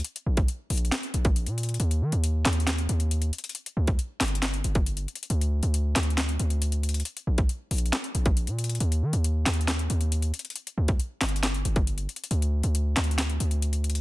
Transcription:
0.04 closed hi-hat
0.16 closed hi-hat
0.26 A#1
0.37 kick, closed hi-hat
0.48 closed hi-hat
0.70 A#1, closed hi-hat, open hi-hat
0.77 closed hi-hat
0.85 closed hi-hat
0.92 snare, clap, closed hi-hat
1.03 closed hi-hat
1.14 A#1, closed hi-hat
1.25 kick, closed hi-hat
1.36 closed hi-hat
1.46 A#2, closed hi-hat
1.58 closed hi-hat
1.63 closed hi-hat
1.69 closed hi-hat
1.74 closed hi-hat
1.80 D#2, closed hi-hat
1.91 closed hi-hat
2.02 D#3
2.12 D#2, closed hi-hat
2.24 closed hi-hat
2.45 D#2, snare, clap, closed hi-hat
2.53 closed hi-hat
2.60 closed hi-hat
2.67 snare, clap, closed hi-hat
2.78 closed hi-hat
2.89 D#2, closed hi-hat
3.00 closed hi-hat
3.11 closed hi-hat
3.22 closed hi-hat
3.33 closed hi-hat
3.38 closed hi-hat
3.44 closed hi-hat
3.49 closed hi-hat
3.55 closed hi-hat
3.66 closed hi-hat
3.77 D2
3.87 kick, closed hi-hat
3.99 closed hi-hat
4.21 G1, snare, clap, closed hi-hat, open hi-hat
4.28 closed hi-hat
4.35 closed hi-hat
4.42 snare, clap, closed hi-hat
4.54 closed hi-hat
4.64 G1, closed hi-hat
4.75 kick, closed hi-hat
4.86 closed hi-hat
4.97 closed hi-hat
5.08 closed hi-hat
5.15 closed hi-hat
5.23 closed hi-hat
5.30 D2, closed hi-hat
5.41 closed hi-hat
5.63 D2, closed hi-hat
5.74 closed hi-hat
5.96 D2, snare, clap, closed hi-hat
6.03 closed hi-hat
6.10 closed hi-hat
6.18 snare, clap, closed hi-hat
6.29 closed hi-hat
6.39 D2, closed hi-hat
6.50 closed hi-hat
6.62 closed hi-hat
6.72 closed hi-hat
6.83 closed hi-hat
6.89 closed hi-hat
6.94 closed hi-hat
7.00 closed hi-hat
7.05 closed hi-hat
7.17 closed hi-hat
7.27 A#1
7.38 kick, closed hi-hat
7.49 closed hi-hat
7.71 A#1, closed hi-hat, open hi-hat
7.78 closed hi-hat
7.86 closed hi-hat
7.93 snare, clap, closed hi-hat
8.04 closed hi-hat
8.15 A#1, closed hi-hat
8.26 kick, closed hi-hat
8.37 closed hi-hat
8.47 A#2, closed hi-hat
8.59 closed hi-hat
8.64 closed hi-hat
8.69 closed hi-hat
8.75 closed hi-hat
8.80 D#2, closed hi-hat
8.92 closed hi-hat
9.02 D#3
9.13 D#2, closed hi-hat
9.24 closed hi-hat
9.46 D#2, snare, clap, closed hi-hat
9.53 closed hi-hat
9.61 closed hi-hat
9.68 snare, clap, closed hi-hat
9.79 closed hi-hat
9.90 D#2, closed hi-hat
10.01 closed hi-hat
10.12 closed hi-hat
10.22 closed hi-hat
10.34 closed hi-hat
10.39 closed hi-hat
10.45 closed hi-hat
10.50 closed hi-hat
10.56 closed hi-hat
10.67 closed hi-hat
10.78 D2
10.88 kick, closed hi-hat
11.00 closed hi-hat
11.21 G1, snare, clap, closed hi-hat, open hi-hat
11.29 closed hi-hat
11.36 closed hi-hat
11.43 snare, clap, closed hi-hat
11.54 closed hi-hat
11.65 G1, closed hi-hat
11.76 kick, closed hi-hat
11.87 closed hi-hat
11.98 closed hi-hat
12.09 closed hi-hat
12.16 closed hi-hat
12.24 closed hi-hat
12.31 D2, closed hi-hat
12.42 closed hi-hat
12.63 D2, closed hi-hat
12.75 closed hi-hat
12.96 D2, snare, clap, closed hi-hat
13.04 closed hi-hat
13.11 closed hi-hat
13.18 snare, clap, closed hi-hat
13.30 closed hi-hat
13.40 D2, closed hi-hat
13.51 closed hi-hat
13.62 closed hi-hat
13.73 closed hi-hat
13.84 closed hi-hat
13.90 closed hi-hat
13.95 closed hi-hat

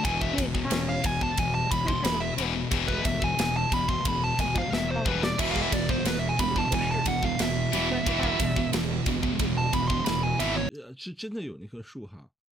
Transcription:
0.04 E1 E2 B2 E3 G#5, kick, ride
0.21 E5, kick
0.38 E1 E2 B2, kick, ride
0.55 E2 B2, kick
0.70 E1 E2 B2, snare, ride
0.89 F5
1.04 E1 E2 B2 G#5, kick, ride
1.21 E2 B2 A5, kick
1.37 E1 E2 B2 G#5, kick, ride
1.55 A5
1.71 E1 E2 B2 B5, kick, ride
1.88 E2 B2 C6, kick
2.04 E1 E2 B2 B5, snare, ride
2.21 E5
2.38 E1 E2 B2 E3, ride
2.55 E2 B2
2.71 E1 E2 B2 E3, kick, ride
2.88 B4, kick
3.05 E1 E2 B2 E5, kick, ride
3.22 E2 B2 G#5, kick
3.39 E1 E2 B2 G#5, snare, ride
3.57 A5
3.72 E1 E2 B2 B5, kick, ride
3.88 E2 B2 C6, kick
4.05 E1 E2 B2 B5, kick, ride
4.24 A5
4.39 E1 E2 B2 G#5, kick, ride
4.55 E2 B2 F5, kick
4.72 E1 E2 B2 E5, snare
4.91 C5
5.05 E1 E2 B2 E3 B4, kick
5.23 E2 B2 D5, snare
5.39 E1 E2 B2 E3 E5, kick, crash, ride
5.51 F5
5.56 kick
5.62 E5
5.72 E1 E2 B2 D5, kick, ride
5.89 E2 B2 C5, kick
6.05 E1 E2 B2 B4, snare, ride
6.19 E5
6.29 G#5
6.39 E1 E2 B2 B5, kick, ride
6.56 E2 B2 A5, kick
6.72 E1 E2 B2 G#5, kick, ride
6.91 A5
7.06 E1 E2 B2 F#5, kick, ride
7.23 E2 B2 F5, kick
7.39 E1 E2 B2 E5, snare, ride
7.72 E1 E2 B2 E3, ride
7.90 E2 B2
8.06 E1 E2 B2 E3, kick, ride
8.23 kick
8.39 E1 E2 B2, kick, ride
8.56 E2 B2, kick
8.73 E1 E2 B2, snare, ride
9.06 E1 E2 B2, kick, ride
9.23 E2 B2, kick
9.39 E1 E2 B2, kick, ride
9.58 A5
9.73 E1 E2 B2 B5, kick, ride
9.88 E2 B2 C6, kick
10.05 E1 E2 B2 B5, snare, ride
10.23 G#5
10.39 G#1 E2 B2 E3 E5, ride
10.55 E2 B2 C#5

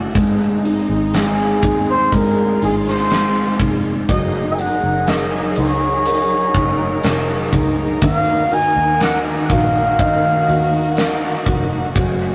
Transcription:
Already playing: F#1 A3 C#4 E4 F#4
0.14 G#1 G#3 C4 D#4, kick, closed hi-hat
0.64 D#4, closed hi-hat
0.89 G#1
1.13 G#3 G#4, snare, closed hi-hat
1.62 D#2 D#4, kick, closed hi-hat
1.90 C5
2.12 G#3 F4 A#4, kick, closed hi-hat
2.61 G#1 D#4 G#4, closed hi-hat
2.86 C5, snare, closed hi-hat
3.10 G#3, snare, closed hi-hat
3.35 closed hi-hat
3.60 F1 D#4, kick, closed hi-hat
4.09 F#1 F#3 C#4 D#4 G#4 A#4 D#5, kick, closed hi-hat
4.53 G#5
4.59 D#4 F#5, closed hi-hat
4.83 F#1
5.07 A#4 D#5, snare, closed hi-hat
5.56 C#2 D#4 C#5, closed hi-hat
6.05 A#4, closed hi-hat
6.54 F#1 D#4, kick, closed hi-hat
7.03 F1 A#4, snare, closed hi-hat
7.28 closed hi-hat
7.53 C#2 D#4, kick, closed hi-hat
8.01 D#2 D#3 F#4 F5, kick, closed hi-hat
8.52 F#4 G#5, closed hi-hat
8.76 D#2
9.00 A#4 F#5, snare, closed hi-hat
9.44 F#5
9.50 A#1 F#4 F5, kick, closed hi-hat
9.99 D#5, kick, closed hi-hat
10.48 D#2 F#4, closed hi-hat
10.73 closed hi-hat
10.97 A#4, snare, closed hi-hat
11.46 F1 F#4, kick, closed hi-hat
11.95 F#1 F#3 G#3 C#4, kick, closed hi-hat

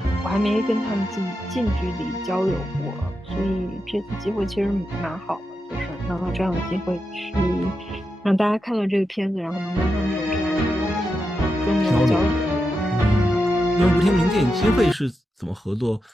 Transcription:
0.04 F2 C4 F4 A4 F5 C6, taiko
0.84 F2 A#3 C4 A#5
1.12 A3 A5
1.39 F2 F3
1.65 A#1 A#3 C#4 A#4 A#5, taiko
2.48 A#1 C#4, taiko mid
2.74 taiko mid
3.01 A#1 F3, taiko low
3.28 A#1 A#2 C#4 F4 A#5, taiko
4.10 A#1 A#2 C#4 F4
4.37 A#1 A#2 C#4 C#5
4.63 A#1 A#2 C#4 A#4
4.91 A#1 A#2 C#4 F4
5.71 A#1 A#2 C#4 F4
5.99 A#1 A#2 C#4 C#5
6.26 A#1 A#2 C#4 A#4
6.53 C#2 C#3 G#3 E4 G#5, taiko
7.34 C#2 C#3 E4, taiko
7.61 C#2 C#3 E4 C#5
7.88 C#2 C#3 E4 G#4
9.50 F3 F4 F5
9.77 D#2 D#3 A#3 D#4 F#4 D#5, taiko
10.31 D#2 A#3 F#4
10.58 D#2 A#3 F#4, taiko
10.85 D#2 G#3 F4 G#4 G#5
11.03 F#3 F#4 F#5
11.12 D#2 A#3 F#4
11.21 F3 F4 F5
11.39 D#2 D#3 A#3 D#4 F#4 D#5, taiko
11.93 D#2 A#3 F#4
12.20 D#2 A#3 F#4, taiko
12.45 D#2 D3 G#3 D4 F4 D5
12.73 D#2 F#3 A#3 F#4 F#5
13.00 A#1 A#2 F3 A#3 D4 F4 F5, taiko
13.54 A#1 A#3 D4
13.81 A#1 A#3 D4, taiko
14.07 A#1 G#3 A#3 B3 A#4 A#5
14.27 G#3 G#4 G#5
14.35 A#1 A#3 D4
14.45 F#3 F#4 F#5
14.62 A#1 F3 A#3 D4 F4 F5, taiko

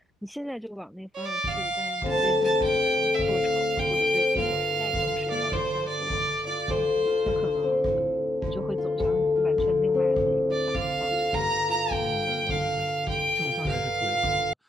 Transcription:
1.14 C#5
1.25 D5
1.44 F5, kick
2.02 D2 D3 A3 C4, kick
2.06 F4 A5
2.40 C4 A5
2.61 D3 G5, kick
2.98 A3
3.14 E5
3.19 A2 F5, kick
3.77 D3 G5, kick
4.16 C4
4.35 G2 D3 A#3 F4 A#4 F5, kick
4.74 F4
4.94 D3, kick
5.31 A#3 D5
5.52 D3 C5, kick
5.87 D5
6.10 D3, kick
6.46 F4 D5
6.68 D2 A4 C5, kick
7.05 F4
7.26 D3, kick
7.63 C4
7.84 A2, kick
8.41 D3, kick
8.78 F4
8.98 D2 A4, kick
9.36 F4
9.58 D3, kick
9.94 C4
10.15 A2, kick
10.51 D5
10.75 D3 F5, kick
11.11 F4
11.32 G2 D3 A#3 F4 A#4 A#5, kick
11.70 F4 A#5
11.91 D3 G5, kick
12.27 A#3
12.49 D3 F5, kick
13.07 D3 G5, kick
13.45 F4
13.65 G2 A#4 F5, kick
14.01 F4
14.23 D3, kick

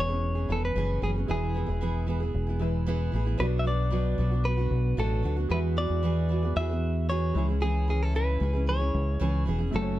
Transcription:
Already playing: E1 B3 E4 C#5
0.00 C#5
0.09 B3 C#4 G#4
0.35 B3 C#4 G#4
0.49 E1 E3 B3 C#4 G#4 A4
0.65 B4
0.75 F#1 E3 B3 C#4 G#4
1.02 F#1 E3 B3 C#4 G#4
1.16 B3 C#4 G#4
1.26 E1 E3 G#3 B3 E4
1.30 G#4 B4
1.54 E3 B3 E4 G#4
1.66 E1 B3 E4 G#4
1.81 E3 B3 E4 G#4
2.07 E3 B3 E4 G#4
2.20 B3 E4 G#4
2.34 E1
2.47 B3 E4 G#4
2.59 E3 G#3 B3 E4 G#4 B4
2.87 E3 B3 E4 G#4
3.12 A1 E3 B3 E4 G#4
3.25 B3 E4 G#4
3.38 B1 B2 F#3 B3 D4 F#4 B4 D5
3.59 E5
3.64 F#3 B3 D4 F#4 D5
3.90 B2 F#3 B3 D4 F#4
4.18 B1 F#3 B3 D4 F#4
4.31 B3 D4 F#4
4.44 F#3 B3 D4 F#4 B4
4.57 B3 D4 F#4
4.71 B1
4.97 A1 B2 F#3 B3 D4 F#4 A4
5.23 D2 F#3 B3 D4 F#4
5.37 B3 D4 F#4
5.48 E2 E3 G#3 B3 F#4 G#4 B4
5.53 E5
5.76 E3 B3 F#4 G#4 D5
5.90 E2
6.03 E3 B3 F#4 G#4
6.29 E3 B3 F#4 G#4
6.43 B3 F#4 G#4
6.56 E2 E3 B3 F#4 G#4 E5
6.69 B3 F#4 G#4
7.09 E3 B3 F#4 G#4 C#5
7.33 C#2 E3 G#3 C#4 E4
7.37 G#4 C#5
7.48 C#4 E4 G#4
7.61 C#3 E3 C#4 E4 G#4
7.88 E3 C#4 E4 G#4
8.03 A4
8.14 C#3 E3 C#4 E4 G#4 B4
8.40 C#2 E3 C#4 E4 G#4
8.53 C#4 E4 G#4
8.66 E3 C#4 E4 G#4 C#5
8.79 C#4 E4 G#4
8.94 C#2
9.20 C#2 C#3 E3 C#4 E4 G#4
9.45 E1 E3 C#4 E4 G#4
9.58 C#4 E4 G#4
9.71 F#1 F#2 C#3 F#3 A3 C#4 F#4
9.75 A4 C5
9.82 C#5

